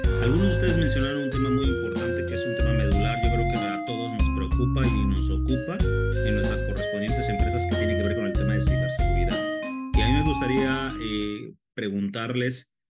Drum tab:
CC |x--------|---------|---------|---------|
HH |-xxxxxxxx|xxxxxxxxx|xxxxxxxxx|xxxxxxxxx|
SD |--o---o--|--o---o--|--oo--o--|--oo--o--|
BD |o----o--o|oo--oo---|o----o--o|oo--oo---|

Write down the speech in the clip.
Algunos de ustedes mencionaron un tema muy importante que es un tema medular. Yo creo que a todos nos preocupa y nos ocupa en nuestras correspondientes empresas que tiene que ver con el tema de ciberseguridad. Y a mí me gustaría eh, preguntarles